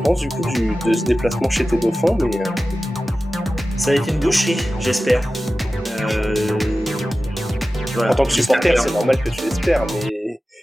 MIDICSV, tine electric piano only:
0, 0, Header, 1, 2, 480
1, 0, Start_track
1, 0, Tempo, 504202
1, 52, Time_signature, 4, 2, 24, 8
1, 9609, End_track
2, 0, Start_track
2, 0, Title_t, "Tine electric piano"
2, 0, Program_c, 0, 4
2, 3891, Note_on_c, 0, 57, 92
2, 3891, Note_on_c, 0, 66, 82
2, 3891, Note_on_c, 0, 67, 79
2, 3891, Note_on_c, 0, 71, 97
2, 4092, Note_off_c, 0, 57, 0
2, 4092, Note_off_c, 0, 66, 0
2, 4092, Note_off_c, 0, 67, 0
2, 4092, Note_off_c, 0, 71, 0
2, 4251, Note_on_c, 0, 57, 87
2, 4251, Note_on_c, 0, 66, 78
2, 4251, Note_on_c, 0, 67, 77
2, 4251, Note_on_c, 0, 71, 97
2, 4583, Note_off_c, 0, 57, 0
2, 4583, Note_off_c, 0, 66, 0
2, 4583, Note_off_c, 0, 67, 0
2, 4583, Note_off_c, 0, 71, 0
2, 4611, Note_on_c, 0, 57, 74
2, 4611, Note_on_c, 0, 66, 65
2, 4611, Note_on_c, 0, 67, 64
2, 4611, Note_on_c, 0, 71, 80
2, 4811, Note_off_c, 0, 67, 0
2, 4812, Note_off_c, 0, 57, 0
2, 4812, Note_off_c, 0, 66, 0
2, 4812, Note_off_c, 0, 71, 0
2, 5091, Note_on_c, 0, 57, 81
2, 5091, Note_on_c, 0, 66, 73
2, 5091, Note_on_c, 0, 67, 74
2, 5091, Note_on_c, 0, 71, 94
2, 5292, Note_off_c, 0, 57, 0
2, 5292, Note_off_c, 0, 66, 0
2, 5292, Note_off_c, 0, 67, 0
2, 5292, Note_off_c, 0, 71, 0
2, 5452, Note_on_c, 0, 57, 84
2, 5452, Note_on_c, 0, 66, 76
2, 5452, Note_on_c, 0, 67, 75
2, 5452, Note_on_c, 0, 71, 92
2, 5577, Note_off_c, 0, 57, 0
2, 5577, Note_off_c, 0, 66, 0
2, 5577, Note_off_c, 0, 67, 0
2, 5577, Note_off_c, 0, 71, 0
2, 5812, Note_on_c, 0, 57, 92
2, 5812, Note_on_c, 0, 67, 83
2, 5812, Note_on_c, 0, 71, 100
2, 5813, Note_on_c, 0, 66, 80
2, 6012, Note_off_c, 0, 57, 0
2, 6012, Note_off_c, 0, 66, 0
2, 6012, Note_off_c, 0, 67, 0
2, 6012, Note_off_c, 0, 71, 0
2, 6173, Note_on_c, 0, 57, 89
2, 6173, Note_on_c, 0, 66, 82
2, 6173, Note_on_c, 0, 67, 80
2, 6173, Note_on_c, 0, 71, 98
2, 6504, Note_off_c, 0, 57, 0
2, 6504, Note_off_c, 0, 66, 0
2, 6504, Note_off_c, 0, 67, 0
2, 6504, Note_off_c, 0, 71, 0
2, 6532, Note_on_c, 0, 57, 71
2, 6532, Note_on_c, 0, 66, 68
2, 6533, Note_on_c, 0, 67, 67
2, 6533, Note_on_c, 0, 71, 82
2, 6732, Note_off_c, 0, 57, 0
2, 6732, Note_off_c, 0, 66, 0
2, 6732, Note_off_c, 0, 67, 0
2, 6732, Note_off_c, 0, 71, 0
2, 7013, Note_on_c, 0, 57, 87
2, 7013, Note_on_c, 0, 66, 78
2, 7013, Note_on_c, 0, 67, 80
2, 7013, Note_on_c, 0, 71, 91
2, 7212, Note_off_c, 0, 57, 0
2, 7212, Note_off_c, 0, 66, 0
2, 7212, Note_off_c, 0, 67, 0
2, 7212, Note_off_c, 0, 71, 0
2, 7372, Note_on_c, 0, 57, 82
2, 7372, Note_on_c, 0, 71, 94
2, 7373, Note_on_c, 0, 66, 78
2, 7373, Note_on_c, 0, 67, 75
2, 7497, Note_off_c, 0, 57, 0
2, 7497, Note_off_c, 0, 66, 0
2, 7497, Note_off_c, 0, 67, 0
2, 7497, Note_off_c, 0, 71, 0
2, 7732, Note_on_c, 0, 60, 89
2, 7732, Note_on_c, 0, 69, 80
2, 7732, Note_on_c, 0, 70, 83
2, 7732, Note_on_c, 0, 74, 102
2, 7932, Note_off_c, 0, 60, 0
2, 7932, Note_off_c, 0, 69, 0
2, 7932, Note_off_c, 0, 70, 0
2, 7932, Note_off_c, 0, 74, 0
2, 8093, Note_on_c, 0, 60, 89
2, 8093, Note_on_c, 0, 69, 83
2, 8093, Note_on_c, 0, 70, 79
2, 8093, Note_on_c, 0, 74, 101
2, 8424, Note_off_c, 0, 60, 0
2, 8424, Note_off_c, 0, 69, 0
2, 8424, Note_off_c, 0, 70, 0
2, 8424, Note_off_c, 0, 74, 0
2, 8451, Note_on_c, 0, 69, 68
2, 8451, Note_on_c, 0, 70, 71
2, 8451, Note_on_c, 0, 74, 80
2, 8452, Note_on_c, 0, 60, 72
2, 8652, Note_off_c, 0, 60, 0
2, 8652, Note_off_c, 0, 69, 0
2, 8652, Note_off_c, 0, 70, 0
2, 8652, Note_off_c, 0, 74, 0
2, 8932, Note_on_c, 0, 60, 85
2, 8932, Note_on_c, 0, 70, 76
2, 8933, Note_on_c, 0, 69, 79
2, 8933, Note_on_c, 0, 74, 93
2, 9132, Note_off_c, 0, 60, 0
2, 9132, Note_off_c, 0, 69, 0
2, 9132, Note_off_c, 0, 70, 0
2, 9132, Note_off_c, 0, 74, 0
2, 9292, Note_on_c, 0, 60, 81
2, 9292, Note_on_c, 0, 69, 73
2, 9292, Note_on_c, 0, 70, 77
2, 9292, Note_on_c, 0, 74, 96
2, 9417, Note_off_c, 0, 60, 0
2, 9417, Note_off_c, 0, 69, 0
2, 9417, Note_off_c, 0, 70, 0
2, 9417, Note_off_c, 0, 74, 0
2, 9609, End_track
0, 0, End_of_file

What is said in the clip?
penses du coup du, de ce déplacement chez tes Dauphins, mais euh, Ça va être une boucherie, j'espère. Euh, voilà. en tant que supporter, c'est normal que tu espères, mais